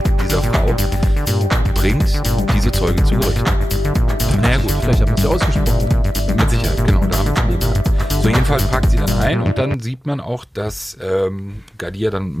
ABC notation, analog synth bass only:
X:1
M:4/4
L:1/16
Q:"Swing 16ths" 1/4=123
K:Gdor
V:1 name="Analog synth bass" clef=bass
z2 G,,,2 z2 G,,, G,,,2 z G,,2 z2 G,,,2 | z2 G,,,2 z2 G,,, G,,,2 z G,,,2 z2 G,,,2 | z2 G,,,2 z2 G,,, G,,,2 z G,,,2 z2 G,,,2 | z2 G,,,2 z2 G,,, G,,,2 z G,,,2 z2 G,,,2 |
z2 G,,,2 z2 G,,, G,,,2 z G,,,2 z4 |]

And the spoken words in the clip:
dieser Frau, bringt diese Zeugin zu Gericht. Naja, gut. Vielleicht hat man sich ausgesprochen. Ne? Mit Sicherheit, genau, daran wird es gelegen haben. So, jedenfalls parkt sie dann ein und dann sieht man auch, dass ähm, Gadia dann